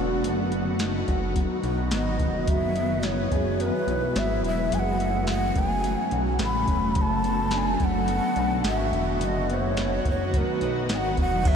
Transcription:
Already playing: E1 D3 F#3 A3 B3 D4 F#4 A4
0.23 F#1 F#2 D#3 F#3 B3, closed hi-hat
0.51 B3, closed hi-hat
0.79 D#4, snare, closed hi-hat
1.08 F#1 F#4, kick, closed hi-hat
1.35 F#3, kick, closed hi-hat
1.63 B1 D#4, closed hi-hat
1.91 G#1 B3 D#5, snare, closed hi-hat
2.19 E1 D#4, kick, closed hi-hat
2.47 F#1 F#2 E3 G#3 E5, kick, closed hi-hat
2.76 B3, closed hi-hat
3.03 E4 C#5, snare, closed hi-hat
3.31 F#1 G#4, kick, closed hi-hat
3.60 F#3 B4, closed hi-hat
3.87 B1 E4, closed hi-hat
4.16 G#1 B3 E5, snare, closed hi-hat
4.43 E1 E4 E5, closed hi-hat
4.72 F#1 F#2 C#3 F#3 A3 G#5, closed hi-hat
4.79 F#5
5.00 A3, closed hi-hat
5.27 C#4 F#5, snare, closed hi-hat
5.56 F#1 A4 G#5, kick, closed hi-hat
5.84 F#3, closed hi-hat
6.11 B1 C#4, closed hi-hat
6.39 A1 A3, snare, closed hi-hat
6.44 B5
6.67 E1 C#4, kick, closed hi-hat
6.95 F#1 D3 F#3 B3 F#4, kick, closed hi-hat
7.02 A5
7.24 B3, closed hi-hat
7.51 D4, snare, closed hi-hat
7.57 G#5
7.80 F#1 A4, kick, closed hi-hat
7.84 F#5
8.08 B3, closed hi-hat
8.36 B1 D4, closed hi-hat
8.64 G#1 B3 E5, snare, closed hi-hat
8.92 E1 D4, closed hi-hat
9.20 F#1 F#2 D#3 F#3 B3 F#4, closed hi-hat
9.25 D#5
9.50 B3, closed hi-hat
9.54 C#5
9.77 D#4, snare, closed hi-hat
10.05 F#1 F#4, kick, closed hi-hat
10.10 C#5
10.34 F#3 B4, kick, closed hi-hat
10.61 B1 D#4, closed hi-hat
10.89 G#1 B3, snare, closed hi-hat
10.94 F#5 G#5
11.17 E1 D#4 F#5, kick, closed hi-hat
11.45 F#1 F#2 E5, kick, ride

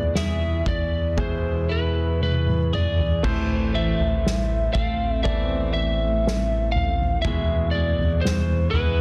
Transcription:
Already playing: E2 B2 E3 G#3 B3 E4 G#4 D5
0.15 E4 G#4 E5, snare
0.66 E2 D5, kick, floor tom
1.17 B2 G#3 E4 G#4 C5, kick, floor tom
1.69 E4 B4
2.21 B4, high tom
2.47 mid tom
2.73 G#4 D5, mid tom
2.99 floor tom
3.23 A1 A2 E3 A3 C4 A4 C5, kick, floor tom, crash
3.74 A3 E5
3.99 A1, floor tom
4.26 snare
4.73 A1 A3 C4 F5, kick, floor tom
5.23 E3 A3 B3 C4 A4 D5 E5, kick, floor tom
5.30 C4
5.73 E5
6.27 snare
6.72 F5, floor tom
7.00 floor tom
7.22 E2 B2 E3 G#3 E4 G#4 E5, kick, floor tom
7.71 G#3 D5
7.98 E2, floor tom
8.21 C5, snare
8.71 E2 G#3 B3 B4, floor tom
8.75 E4

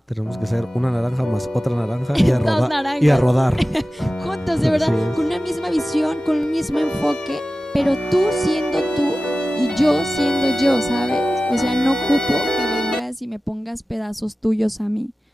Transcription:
0.26 F#2 B4
1.24 D4 F#4 B4
2.18 D4 F#4 B4
3.09 D4 F#4 B4
3.99 F#2 A#4
4.87 E4 G4 A#4
5.77 E4 G4 A#4
6.74 E4 G4 A#4 D5
7.28 C#5
7.79 B1 F#4 D5
8.27 D4 F#4 B4
8.74 D4 E4 F#4 B4 E5
9.22 D4 F#4 B4
9.70 F#2 F#4 F#5
10.18 D4 E4 F#4 B4
10.64 D4 F#4 B4
11.08 D4 F#4 B4 G5
11.55 B1 B4 F#5
12.01 E4 G4 B4
12.45 E4 G4 A4 B4
12.91 E4 G4 B4 E5

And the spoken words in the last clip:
Tenemos que ser una naranja más otra naranja y a, rodar y a rodar. Juntos, de verdad, con una misma visión, con un mismo enfoque, pero tú siendo tú Y yo siendo yo, ¿sabes? O sea, no ocupo que vengas y me pongas pedazos tuyos a mí.